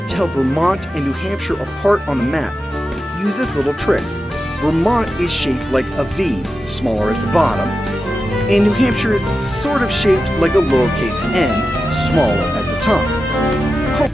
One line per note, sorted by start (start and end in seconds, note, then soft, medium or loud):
0.09 0.51 F1 medium
0.09 0.51 F2 medium
0.09 0.50 F2 soft
0.09 0.58 A3 soft
0.09 0.48 C4 medium
0.09 0.58 C4 soft
0.09 0.59 F4 soft
0.09 0.35 A#4 medium
0.09 0.48 F5 soft
0.09 0.36 A#5 medium
0.36 0.48 A4 medium
0.36 0.49 A5 medium
0.49 0.55 C5 medium
0.49 0.62 C6 medium
0.61 1.03 C2 medium
0.61 1.03 C3 medium
0.61 1.02 C3 soft
0.61 0.67 D#4 medium
0.61 0.75 D#5 medium
0.75 0.90 F4 medium
0.75 0.88 F5 medium
0.88 1.16 G4 medium
0.88 1.14 G5 medium
1.14 1.52 C4 soft
1.14 1.53 D#4 medium
1.14 1.52 D#4 soft
1.14 1.53 G4 soft
1.14 1.39 C5 medium
1.14 1.53 G5 soft
1.14 1.41 C6 medium
1.40 1.55 A#4 medium
1.40 1.54 A#5 medium
1.54 1.68 A4 medium
1.54 1.67 A5 medium
1.67 2.05 C4 soft
1.67 2.06 D#4 medium
1.67 2.05 D#4 soft
1.67 1.95 G4 medium
1.67 2.05 G4 soft
1.67 2.06 G5 medium
1.67 1.93 G5 medium
1.93 2.08 A4 medium
1.93 2.06 A5 medium
2.06 2.19 A#4 medium
2.06 2.19 A#5 medium
2.19 2.61 C2 medium
2.19 2.61 C3 medium
2.19 2.60 C3 soft
2.19 2.31 C5 medium
2.19 2.46 C6 medium
2.45 2.59 A4 medium
2.45 2.59 A5 medium
2.58 2.73 A#4 medium
2.58 2.71 A#5 medium
2.71 3.10 A3 soft
2.71 3.11 D4 medium
2.71 3.10 D4 soft
2.71 3.11 F#4 soft
2.71 2.88 A4 medium
2.71 3.11 F#5 medium
2.71 2.77 A5 medium
2.84 2.98 A#4 medium
2.84 2.98 A#5 medium
2.98 3.26 A4 medium
2.98 3.24 A5 medium
3.24 3.63 A3 soft
3.24 3.64 D4 medium
3.24 3.63 D4 soft
3.24 3.64 F#4 soft
3.24 3.53 G4 medium
3.24 3.65 F#5 medium
3.24 3.51 G5 medium
3.50 3.67 F#4 medium
3.50 3.64 F#5 medium
3.64 3.79 A4 medium
3.64 3.78 A5 medium
3.77 4.27 A#1 medium
3.77 4.27 A#2 soft
3.77 4.27 A#2 medium
3.77 4.27 D4 medium
3.77 3.94 G4 medium
3.77 3.91 G5 medium
3.77 4.27 G5 medium
3.91 4.06 A4 medium
3.91 4.04 A5 medium
4.04 4.32 A#4 medium
4.04 4.30 A#5 medium
4.29 4.84 D2 medium
4.29 4.84 D3 medium
4.29 4.80 D3 soft
4.29 4.83 D4 medium
4.29 4.69 D4 soft
4.29 4.70 G4 soft
4.29 4.57 D5 medium
4.29 4.82 G5 medium
4.29 4.56 D6 medium
4.57 4.64 C5 medium
4.57 4.71 C6 medium
4.70 4.86 A#4 medium
4.70 4.84 A#5 medium
4.83 5.37 C2 medium
4.83 5.37 C3 medium
4.83 5.34 C3 soft
4.83 5.34 A3 soft
4.83 5.38 D#4 soft
4.83 5.34 D#4 soft
4.83 5.35 G4 soft
4.83 5.13 A4 medium
4.83 5.37 G5 medium
4.83 5.11 A5 medium
5.11 5.27 G4 medium
5.11 5.24 G5 medium
5.25 5.40 A#4 medium
5.25 5.38 A#5 medium
5.38 5.91 D2 medium
5.38 5.91 D3 medium
5.38 5.88 D3 soft
5.38 6.44 D4 medium
5.38 6.46 A4 medium
5.38 5.86 G5 soft
5.38 6.44 A5 medium
5.91 6.45 G2 soft
5.91 6.41 G3 soft
5.91 6.44 G3 medium
5.91 6.30 A3 soft
5.91 6.31 D4 soft
5.91 6.31 G4 soft
5.91 6.04 F5 medium
6.06 6.19 G5 soft
6.18 6.46 A5 medium
6.45 6.99 D2 medium
6.45 6.99 D3 medium
6.45 6.95 D3 soft
6.45 6.95 A3 soft
6.45 6.78 D4 soft
6.45 6.95 D4 soft
6.45 6.96 F#4 soft
6.45 6.72 D6 medium
6.73 6.86 C6 medium
6.88 7.00 A#5 medium
6.95 8.00 A#3 medium
6.95 8.01 D4 medium
6.95 8.02 G4 medium
6.99 7.49 G1 medium
6.99 7.49 G2 medium
6.99 7.49 A#3 medium
6.99 7.24 G4 medium
6.99 7.25 G4 medium
6.99 7.25 G5 loud
7.26 7.39 A4 medium
7.26 7.41 A4 medium
7.26 7.40 A5 loud
7.39 7.54 A#4 medium
7.39 7.53 A#4 medium
7.39 7.54 A#5 loud
7.52 8.05 G2 medium
7.52 8.01 G3 medium
7.52 8.04 G3 medium
7.52 7.79 A#3 medium
7.52 7.67 G4 medium
7.52 7.66 G4 medium
7.52 7.66 G5 loud
7.66 7.92 A4 medium
7.66 7.93 A5 loud
7.79 8.06 G3 medium
7.92 7.98 A#4 medium
7.92 8.06 A#4 medium
7.92 8.06 A#5 medium
8.01 8.54 A3 medium
8.01 8.55 C4 medium
8.01 8.56 F#4 medium
8.05 8.57 A1 medium
8.05 8.54 A2 medium
8.05 8.57 A2 medium
8.05 8.58 F#3 medium
8.05 8.17 C5 medium
8.05 8.31 C5 medium
8.05 8.32 C6 loud
8.32 8.44 B4 medium
8.32 8.58 B4 medium
8.32 8.59 B5 loud
8.55 9.10 A#1 medium
8.55 9.10 A#2 medium
8.55 9.07 A#2 medium
8.55 9.63 G3 medium
8.55 10.11 D4 medium
8.55 10.12 G4 medium
8.55 8.64 A#4 medium
8.55 8.73 A#4 medium
8.55 8.71 A#5 loud
8.72 8.97 C5 medium
8.72 8.98 C5 medium
8.72 8.98 C6 loud
8.98 9.04 D5 medium
8.98 9.12 D6 medium
9.11 9.64 C2 medium
9.11 9.64 C3 medium
9.11 9.60 C3 medium
9.11 9.17 C5 medium
9.11 9.24 C6 loud
9.24 9.50 A#4 medium
9.24 9.33 A#4 medium
9.24 9.51 A#5 loud
9.51 9.64 A4 medium
9.51 9.66 A4 medium
9.51 9.64 A5 medium
9.64 10.16 D2 medium
9.64 10.16 D3 medium
9.64 10.13 D3 medium
9.64 10.16 G3 medium
9.64 9.92 G4 medium
9.64 9.91 G4 medium
9.64 9.90 G5 loud
9.90 10.03 F4 medium
9.90 10.05 F4 medium
9.90 9.96 F5 medium
10.03 10.16 G4 medium
10.03 10.18 G4 medium
10.03 10.18 G5 medium
10.14 10.70 C2 medium
10.14 10.70 C3 medium
10.14 10.66 C3 medium
10.14 10.69 G3 medium
10.14 11.18 D#4 medium
10.14 11.18 G4 medium
10.14 10.43 C5 medium
10.14 10.43 C6 loud
10.43 10.56 D5 medium
10.43 10.56 D6 loud
10.56 10.69 D#5 medium
10.56 10.62 D#5 medium
10.56 10.70 D#6 loud
10.69 11.21 D#2 medium
10.69 11.18 D#3 medium
10.69 11.21 D#3 medium
10.69 10.95 G3 medium
10.69 10.82 C5 loud
10.69 10.82 C5 medium
10.69 10.82 C6 loud
10.83 11.09 D5 medium
10.83 11.09 D6 loud
10.96 11.22 A3 medium
11.09 11.22 D#5 medium
11.09 11.23 D#5 medium
11.09 11.22 D#6 loud
11.18 11.74 D2 medium
11.18 11.71 B3 medium
11.18 11.72 D4 medium
11.18 11.73 F4 medium
11.18 11.48 F5 medium
11.18 11.48 F5 loud
11.18 11.49 F6 loud
11.23 11.71 D2 medium
11.23 11.75 B3 medium
11.48 11.75 E5 loud
11.48 11.76 E5 loud
11.48 11.56 E6 loud
11.72 12.26 D#2 medium
11.72 12.23 D#2 medium
11.72 12.26 D#2 medium
11.72 13.27 C4 medium
11.72 12.78 C4 medium
11.72 13.27 G4 medium
11.72 11.90 D#5 loud
11.72 11.88 D#5 medium
11.72 11.88 D#6 loud
11.88 12.17 F5 loud
11.88 12.14 F5 loud
11.88 12.14 F6 loud
12.15 12.28 G5 medium
12.15 12.27 G5 medium
12.15 12.28 G6 loud
12.27 12.80 F1 medium
12.27 12.80 F2 medium
12.27 12.76 F2 medium
12.27 12.42 F5 loud
12.27 12.41 F5 loud
12.27 12.41 F6 loud
12.41 12.66 D#5 loud
12.41 12.67 D#5 loud
12.41 12.67 D#6 loud
12.67 12.80 D5 medium
12.67 12.80 D5 loud
12.67 12.80 D6 loud
12.79 13.31 D#2 medium
12.79 13.28 D#2 medium
12.79 13.31 D#2 medium
12.79 13.31 C4 medium
12.79 13.05 C5 loud
12.79 13.07 C5 loud
12.79 13.05 C6 loud
13.06 13.19 A#4 loud
13.06 13.12 A#4 medium
13.06 13.19 A#5 loud
13.20 13.35 C5 loud
13.20 13.33 C5 loud
13.20 13.32 C6 loud
13.28 14.07 A3 medium
13.28 14.07 D4 medium
13.28 14.07 F#4 medium
13.28 13.58 C5 loud
13.32 13.84 D2 loud
13.32 13.84 D2 medium
13.32 13.81 D2 medium
13.32 13.59 C4 loud
13.32 14.07 D4 medium
13.59 13.65 D4 medium
13.59 13.74 D4 medium
13.59 13.72 D5 loud
13.72 13.77 D#4 medium
13.72 13.88 D#4 loud
13.72 13.85 D#5 loud
13.85 14.07 D2 medium
13.85 14.07 D3 loud
13.85 14.07 D3 medium
13.85 13.90 C4 loud
13.85 14.01 C4 loud
13.85 13.98 C5 loud
13.98 14.07 D4 medium
13.98 14.07 D5 loud